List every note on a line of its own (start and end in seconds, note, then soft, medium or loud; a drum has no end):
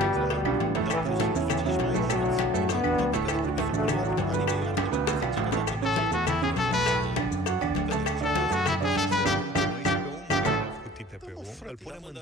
0.00 0.10 G1 loud
0.00 0.27 B2 medium
0.00 0.10 D3 medium
0.00 0.27 G3 loud
0.00 0.10 D4 medium
0.00 0.11 F4 medium
0.00 cowbell medium
0.00 high conga loud
0.00 low agogo loud
0.00 claves medium
0.15 0.43 D2 medium
0.15 0.40 B2 medium
0.15 0.40 B3 medium
0.15 0.40 B4 loud
0.15 high conga soft
0.30 0.73 B2 medium
0.30 0.73 G3 loud
0.30 cowbell loud
0.30 high conga soft
0.30 low agogo medium
0.45 0.59 B1 medium
0.45 0.70 D3 medium
0.45 0.70 D4 medium
0.45 0.70 F4 medium
0.45 high conga soft
0.45 high timbale medium
0.45 low agogo loud
0.45 claves medium
0.60 1.29 A1 loud
0.60 cowbell medium
0.60 high conga medium
0.60 low agogo medium
0.75 1.00 A2 loud
0.75 1.00 A3 medium
0.75 1.00 A4 medium
0.75 cowbell medium
0.75 high conga medium
0.75 low timbale medium
0.90 0.99 A2 medium
0.90 0.98 E3 loud
0.90 cowbell loud
0.90 high conga soft
0.90 low agogo loud
0.90 claves medium
0.90 maracas loud
1.05 1.34 A2 medium
1.05 1.17 C#3 medium
1.05 1.34 F#3 medium
1.05 1.17 C#4 medium
1.05 1.18 E4 medium
1.05 high conga soft
1.05 maracas soft
1.20 1.32 A2 medium
1.20 1.32 A3 medium
1.20 1.33 A4 medium
1.20 cowbell medium
1.20 high conga loud
1.20 low agogo medium
1.20 maracas soft
1.35 1.76 E2 loud
1.35 1.51 G#2 medium
1.35 1.59 C#3 medium
1.35 1.50 E3 medium
1.35 1.60 C#4 medium
1.35 1.60 E4 medium
1.35 high conga soft
1.35 maracas medium
1.50 1.58 A2 medium
1.50 1.58 E3 medium
1.50 cowbell loud
1.50 high conga soft
1.50 low conga medium
1.50 low agogo loud
1.50 claves medium
1.50 maracas medium
1.64 1.93 A2 medium
1.64 1.89 C#3 medium
1.64 1.93 F#3 loud
1.64 1.89 C#4 medium
1.64 1.90 E4 medium
1.64 high conga soft
1.64 maracas soft
1.79 2.49 B1 loud
1.79 cowbell medium
1.79 high conga medium
1.79 low agogo medium
1.79 maracas soft
1.94 2.03 G#2 medium
1.94 2.07 A2 medium
1.94 2.03 E3 medium
1.94 2.07 A3 loud
1.94 2.07 A4 medium
1.94 high conga medium
1.94 maracas medium
2.09 2.21 A2 medium
2.09 2.66 A2 medium
2.09 2.66 F#3 loud
2.09 2.21 A3 medium
2.09 2.22 A4 medium
2.09 cowbell loud
2.09 low agogo loud
2.09 claves medium
2.09 maracas loud
2.24 2.49 D3 medium
2.24 2.49 D4 medium
2.24 2.49 F#4 medium
2.24 high conga soft
2.24 maracas soft
2.39 cowbell medium
2.39 high conga loud
2.39 low agogo loud
2.39 claves medium
2.39 maracas soft
2.53 2.82 F#2 loud
2.53 2.78 A2 medium
2.53 2.78 A3 medium
2.53 2.79 A4 loud
2.53 high conga soft
2.53 maracas medium
2.69 3.11 D3 medium
2.69 3.11 B3 loud
2.69 cowbell loud
2.69 high conga soft
2.69 low agogo medium
2.69 maracas medium
2.83 2.98 E2 medium
2.83 3.08 D3 medium
2.83 3.08 D4 medium
2.83 3.09 F#4 medium
2.83 high conga soft
2.83 low agogo loud
2.83 claves medium
2.83 maracas soft
2.98 3.68 D2 loud
2.98 cowbell medium
2.98 high conga medium
2.98 low agogo medium
2.98 maracas soft
3.13 3.38 A2 loud
3.13 3.38 A3 loud
3.13 3.38 A4 loud
3.13 cowbell medium
3.13 maracas medium
3.28 3.43 A2 medium
3.28 3.44 E3 medium
3.28 cowbell loud
3.28 high conga soft
3.28 low agogo loud
3.28 claves medium
3.28 maracas medium
3.42 3.55 D3 medium
3.42 3.56 D4 medium
3.42 3.56 F#4 medium
3.42 high conga soft
3.42 maracas soft
3.58 3.71 A2 medium
3.58 3.71 A3 medium
3.58 3.71 A4 medium
3.58 cowbell medium
3.58 high conga loud
3.58 low agogo medium
3.58 maracas soft
3.73 4.15 A1 loud
3.73 3.88 C#3 medium
3.73 3.98 D3 medium
3.73 3.88 A3 loud
3.73 3.98 D4 medium
3.73 3.98 F#4 medium
3.73 high conga soft
3.73 maracas medium
3.88 4.04 A2 medium
3.88 4.04 F#3 loud
3.88 cowbell loud
3.88 high conga soft
3.88 low conga medium
3.88 low agogo loud
3.88 claves medium
3.88 maracas medium
4.03 4.18 A2 medium
4.03 4.27 D3 medium
4.03 4.18 F#3 loud
4.03 4.28 D4 medium
4.03 4.28 F#4 medium
4.03 high conga soft
4.03 maracas soft
4.17 4.87 G1 loud
4.17 4.34 A2 medium
4.17 4.34 E3 loud
4.17 cowbell medium
4.17 high conga loud
4.17 low agogo medium
4.17 maracas soft
4.33 4.76 F2 medium
4.33 4.45 B2 medium
4.33 4.76 D3 medium
4.33 4.45 B3 medium
4.33 4.46 B4 medium
4.33 high conga medium
4.33 maracas medium
4.47 4.60 B2 medium
4.47 4.60 B3 medium
4.47 4.60 B4 medium
4.47 cowbell loud
4.47 low agogo loud
4.47 claves medium
4.47 maracas medium
4.62 4.87 D3 medium
4.62 4.87 D4 medium
4.62 4.87 F4 medium
4.62 high conga soft
4.62 maracas soft
4.77 cowbell medium
4.77 high conga loud
4.77 high timbale loud
4.77 low agogo loud
4.77 claves medium
4.77 maracas soft
4.91 5.20 D2 loud
4.91 5.16 B2 medium
4.91 5.17 B3 medium
4.91 5.17 B4 medium
4.91 high conga soft
4.91 high timbale loud
4.91 maracas medium
5.07 cowbell loud
5.07 high bongo loud
5.07 high conga soft
5.07 low timbale loud
5.07 low agogo medium
5.07 maracas medium
5.22 5.36 B1 medium
5.22 5.47 D3 medium
5.22 5.47 D4 medium
5.22 5.47 F4 medium
5.22 high bongo medium
5.22 high conga soft
5.22 low agogo loud
5.22 claves medium
5.22 maracas soft
5.37 6.06 A1 medium
5.37 cowbell medium
5.37 high conga medium
5.37 low timbale loud
5.37 low agogo medium
5.37 maracas soft
5.51 5.65 A2 medium
5.51 5.65 A3 medium
5.51 5.65 A4 medium
5.51 cowbell medium
5.51 low bongo medium
5.51 high conga medium
5.51 low timbale medium
5.51 maracas medium
5.66 cowbell loud
5.66 high conga soft
5.66 low agogo loud
5.66 claves medium
5.66 maracas medium
5.81 5.94 C#3 medium
5.81 5.95 C#4 medium
5.81 6.11 A4 loud
5.81 5.95 C#5 medium
5.81 high conga soft
5.81 maracas soft
5.96 6.09 E3 medium
5.96 6.09 E4 medium
5.96 6.10 E5 medium
5.96 cowbell medium
5.96 high conga loud
5.96 low agogo medium
5.96 maracas soft
6.11 6.53 E2 loud
6.11 6.36 A3 medium
6.11 6.27 F#4 medium
6.11 6.36 A4 medium
6.11 6.37 A5 medium
6.11 high conga soft
6.11 maracas medium
6.27 6.41 E4 medium
6.27 cowbell loud
6.27 high conga soft
6.27 low conga medium
6.27 low agogo loud
6.27 claves medium
6.27 maracas medium
6.41 6.67 C#3 medium
6.41 6.67 C#4 medium
6.41 6.50 G#4 medium
6.41 6.67 C#5 medium
6.41 high conga soft
6.41 maracas soft
6.56 7.26 B1 loud
6.56 6.71 A4 loud
6.56 cowbell medium
6.56 high conga medium
6.56 low agogo medium
6.56 maracas soft
6.71 6.84 A3 medium
6.71 6.84 A4 medium
6.71 7.00 B4 loud
6.71 6.85 A5 medium
6.71 high conga medium
6.71 maracas medium
6.86 7.11 A2 medium
6.86 7.12 A3 medium
6.86 7.12 A4 medium
6.86 cowbell loud
6.86 high conga soft
6.86 low agogo loud
6.86 claves medium
6.86 maracas medium
7.03 maracas soft
7.16 7.41 D3 medium
7.16 7.41 D4 medium
7.16 7.41 D5 medium
7.16 cowbell medium
7.16 high conga loud
7.16 low agogo loud
7.16 claves medium
7.16 maracas soft
7.31 7.59 F#2 loud
7.31 high conga soft
7.31 maracas medium
7.46 7.59 F#3 medium
7.46 7.59 F#4 medium
7.46 7.59 F#5 medium
7.46 cowbell loud
7.46 low agogo medium
7.46 maracas medium
7.61 7.76 E2 medium
7.61 7.86 D3 medium
7.61 7.86 D4 medium
7.61 7.86 D5 medium
7.61 high conga soft
7.61 low agogo loud
7.61 claves medium
7.61 maracas soft
7.75 8.46 D2 loud
7.75 cowbell medium
7.75 high conga medium
7.75 low agogo medium
7.75 maracas soft
7.90 8.16 A3 medium
7.90 8.16 A4 medium
7.90 8.16 A5 medium
7.90 cowbell medium
7.90 high conga medium
7.90 maracas medium
8.06 cowbell loud
8.06 high conga soft
8.06 low agogo loud
8.06 claves medium
8.06 maracas medium
8.21 8.33 D3 medium
8.21 8.33 D4 medium
8.21 8.54 A4 loud
8.21 8.33 D5 medium
8.21 high conga soft
8.21 maracas soft
8.35 8.48 F#3 medium
8.35 8.48 F#4 medium
8.35 8.48 F#5 medium
8.35 cowbell medium
8.35 high conga loud
8.35 low agogo medium
8.35 maracas soft
8.50 8.92 F#2 loud
8.50 8.75 A3 medium
8.50 8.67 F#4 loud
8.50 8.75 A4 medium
8.50 8.75 A5 medium
8.50 high conga soft
8.50 maracas medium
8.66 8.74 E4 loud
8.66 cowbell loud
8.66 high conga soft
8.66 low conga medium
8.66 low agogo loud
8.66 claves medium
8.66 maracas medium
8.80 9.05 D3 medium
8.80 9.05 D4 medium
8.80 8.96 G#4 loud
8.80 9.05 D5 medium
8.80 high conga soft
8.80 maracas soft
8.96 9.24 G2 loud
8.96 9.04 A4 loud
8.96 cowbell medium
8.96 high conga medium
8.96 low agogo medium
8.96 maracas soft
9.10 9.23 B3 medium
9.10 9.23 B4 medium
9.10 9.25 B4 loud
9.10 9.23 B5 medium
9.10 high conga medium
9.10 maracas medium
9.25 9.37 G1 loud
9.25 9.35 D4 loud
9.25 9.35 F4 medium
9.25 9.35 G4 medium
9.25 9.33 G4 loud
9.25 cowbell medium
9.25 high conga loud
9.25 high timbale loud
9.25 claves loud
9.25 maracas loud
9.55 9.66 G1 loud
9.55 9.65 D4 loud
9.55 9.65 F4 loud
9.55 9.65 G4 loud
9.55 9.63 G4 loud
9.55 cowbell loud
9.55 high conga loud
9.55 high timbale loud
9.55 claves loud
9.55 maracas loud
9.85 9.96 G1 loud
9.85 9.95 D4 loud
9.85 9.95 F4 loud
9.85 9.95 G4 loud
9.85 9.93 G4 loud
9.85 cowbell loud
9.85 high conga loud
9.85 high timbale loud
9.85 claves loud
9.85 maracas medium
10.30 10.41 G1 medium
10.30 10.40 D4 loud
10.30 10.40 F4 loud
10.30 10.40 G4 loud
10.30 10.38 G4 loud
10.30 cowbell loud
10.30 high conga medium
10.30 high timbale loud
10.30 claves loud
10.30 maracas loud
10.44 10.59 A1 medium
10.44 10.59 A3 medium
10.44 10.59 E4 medium
10.44 10.59 A4 medium
10.44 10.60 A4 medium
10.44 10.59 C#5 medium
10.44 10.59 E5 medium
10.44 10.60 A5 loud
10.44 low bongo loud
10.44 low conga loud
10.44 low timbale loud
10.44 claves loud
10.44 maracas loud